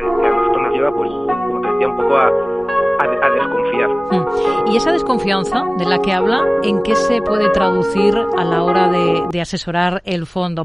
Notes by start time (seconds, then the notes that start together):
Already playing: A#2 G#3 C#4 F#4 G#4 A#4
0.06 F4
0.18 A#4
0.23 G#4
0.95 A#2 G#3 C#4
1.28 G#2 F#3 B3 F#4
1.64 G#4
2.00 A#4
2.16 C#5
2.69 C#5
3.05 D#5
3.22 C#5
3.39 E3 G#3 C#4 B4
3.74 G#4
4.10 F#4
4.27 A#4
4.45 E3 G#3 C#4 G#4
5.51 D#3 F#3 C#4 F#4
5.85 G#4
6.20 A#4
6.38 C#5
6.56 D#3 F#3 C#4
6.91 C#5
7.27 D#5
7.44 C#5
7.62 A#2 G#3 C#4 A#4
7.97 G#4
8.33 F#4
8.51 F4
8.68 G#4
9.03 A#2 G#3 C#4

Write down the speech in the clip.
que a nosotros nos lleva, pues como te decía, un poco a, a, desconfiar. Hmm. ¿Y esa desconfianza de la que habla, en qué se puede traducir a la hora de, asesorar el fondo?